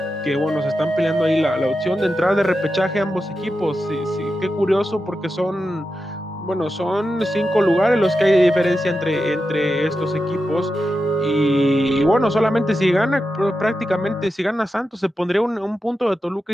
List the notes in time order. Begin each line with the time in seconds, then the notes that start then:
Already playing: G#2 D#3 C#5
0.46 D#5
1.91 G#2 D#3
1.98 B4
2.43 C#5
3.36 G#4
7.20 C#5
8.01 C#5 D#5
8.62 C#5
9.11 B4
9.89 G#4
9.95 F#4
10.74 G#4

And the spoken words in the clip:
que bueno, se están peleando ahí la, opción de entrada de repechaje ambos equipos. Sí, sí, qué curioso porque son, bueno, son cinco lugares los que hay de diferencia entre, entre estos equipos y, bueno, solamente si gana, prácticamente si gana Santos, se pondría un, punto de Toluca